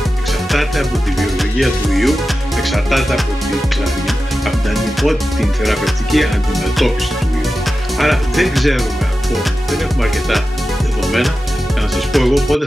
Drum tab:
CC |----------------|x---------------|----------------|----------------|
RD |----------------|x-x-x-x-x-x-x-x-|x-x-x-x-x-x-x-x-|x-x-x-x-x-x-x-x-|
HH |xxoxxxoxxxoxxxox|xxoxxxoxxxoxxxox|xxoxxxoxxxoxxxox|xxoxxxoxxxoxxxox|
TB |x-xxx-xxx-xx--xx|x-xxx-xxx-xxx-xx|x-xxx-xxx-xxx-xx|x-xxx-xxx-xxx-xx|
CP |----x----x--x---|--x-x-------x---|----x----x--x---|--x-x-------x---|
BD |o---o---o---o---|o---o---o---o---|o---o---o---o---|o---o---o---o---|

CC |----------------|----------------|----------------|
RD |x-x-x-x-x-x-x-x-|x-x-x-x-x-x-x-x-|x-x-x-x-x-x-x-x-|
HH |xxoxxxoxxxoxxxox|xxoxxxoxxxoxxxox|xxoxxxoxxxoxxxox|
TB |x-xx--xxx-xxx-xx|x-xxx-xxx-xxx-xx|x-xxx-xxx-xxx-xx|
CP |----x----x--x---|--x-x-------x---|----x----x--x---|
BD |o---o---o---o---|o---o---o---o---|o---o---o---o---|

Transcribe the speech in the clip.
εξαρτάται από τη βιολογία του ιού, εξαρτάται από την, από την θεραπευτική αντιμετώπιση του ιού. Άρα δεν ξέρουμε ακόμα, δεν έχουμε αρκετά δεδομένα για να σας πω εγώ πότε